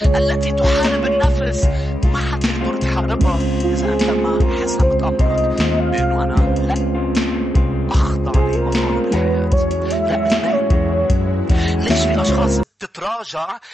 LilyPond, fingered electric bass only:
\new Staff \with { instrumentName = "Fingered electric bass" } { \clef bass \time 4/4 \key des \major \tempo 4 = 76 des,4. c,8 des,8 c,4 c,8 | des,4. ees,8 des,8 c,8 ees,8 c,8 | des,4. c,8 des,8 c,4 e,8~ | e,4. e,8 fis,8 e,8 ees,8 des,8 | }